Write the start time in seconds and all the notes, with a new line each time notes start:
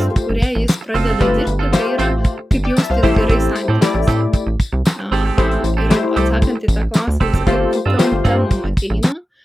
Already playing: A3 F4 G4 C5
0.03 muted clean electric guitar stroke
0.16 muted clean electric guitar stroke, kick, closed hi-hat, tambourine
0.29 G1, muted clean electric guitar stroke
0.42 kick, closed hi-hat, tambourine
0.55 A1, muted clean electric guitar stroke
0.68 muted clean electric guitar stroke, snare, clap, closed hi-hat, tambourine
0.81 muted clean electric guitar stroke
0.94 F#1 C4 F4 A4, open hi-hat, tambourine
1.07 C4 F4 A4
1.20 G1 A3 C4 F4 G4 A4 B4, kick, closed hi-hat, tambourine
1.34 closed hi-hat
1.46 G1, muted clean electric guitar stroke, closed hi-hat, tambourine
1.59 C4 F4 A4
1.72 A3 F4 G4 C5, snare, clap, closed hi-hat, tambourine
1.86 muted clean electric guitar stroke
1.99 A1 C4 F4 A4, closed hi-hat, tambourine
2.12 muted clean electric guitar stroke
2.25 muted clean electric guitar stroke, kick, closed hi-hat, tambourine
2.38 muted clean electric guitar stroke
2.51 G1, kick, closed hi-hat, tambourine
2.64 D5 G5, muted clean electric guitar stroke
2.77 E5 A5, muted clean electric guitar stroke, snare, clap, closed hi-hat, tambourine
2.90 C2 C5 F5, muted clean electric guitar stroke
3.03 A1 A3 C4 E4 G4 A4 C5, kick, open hi-hat, tambourine
3.16 G#1 C4 G4 A4, kick
3.29 A1 C4 G4 A4, kick, closed hi-hat
3.55 muted clean electric guitar stroke, closed hi-hat, tambourine
3.68 A2 C4 G4 A4
3.81 A3 E4 G4 D5, snare, clap, closed hi-hat, tambourine
3.95 A1, muted clean electric guitar stroke
4.07 A2 C4 G4 A4, kick, closed hi-hat, tambourine
4.21 muted clean electric guitar stroke
4.33 muted clean electric guitar stroke, kick, closed hi-hat, tambourine
4.47 A1, muted clean electric guitar stroke
4.60 kick, closed hi-hat, tambourine
4.73 C2, muted clean electric guitar stroke
4.85 muted clean electric guitar stroke, snare, clap, closed hi-hat, tambourine
4.99 muted clean electric guitar stroke
5.12 G#1 C4 G4 A4, open hi-hat, tambourine
5.25 C4 G4 A4
5.38 A1 A3 C4 E4 G4 A4 C5, kick, closed hi-hat, tambourine
5.51 closed hi-hat
5.64 A1, muted clean electric guitar stroke, closed hi-hat, tambourine
5.77 C4 G4 A4
5.90 A3 E4 G4 C5, muted clean electric guitar stroke, snare, clap, closed hi-hat, tambourine
6.03 muted clean electric guitar stroke
6.16 C2 C4 G4 A4, closed hi-hat, tambourine
6.29 muted clean electric guitar stroke
6.42 muted clean electric guitar stroke, kick, closed hi-hat, tambourine
6.56 muted clean electric guitar stroke
6.68 A1, kick, closed hi-hat, tambourine
6.82 muted clean electric guitar stroke
6.94 muted clean electric guitar stroke, snare, clap, closed hi-hat, tambourine
7.08 D2, muted clean electric guitar stroke
7.20 F1 C4 G4 A4, kick, open hi-hat
7.33 F#1 C4 G4 A4, kick
7.46 G1 A3 C4 F4 G4 A4 C5, kick, closed hi-hat
7.73 muted clean electric guitar stroke, closed hi-hat, tambourine
7.86 G2 C4 F4 A4
7.98 A3 F4 G4 C5, muted clean electric guitar stroke, snare, clap, closed hi-hat, tambourine
8.12 G1, muted clean electric guitar stroke
8.25 G2 C4 F4 A4, kick, closed hi-hat, tambourine
8.38 muted clean electric guitar stroke
8.51 muted clean electric guitar stroke, kick, closed hi-hat, tambourine
8.64 G1, muted clean electric guitar stroke
8.77 kick, closed hi-hat, tambourine
8.90 A1, muted clean electric guitar stroke
9.03 muted clean electric guitar stroke, snare, clap, closed hi-hat, tambourine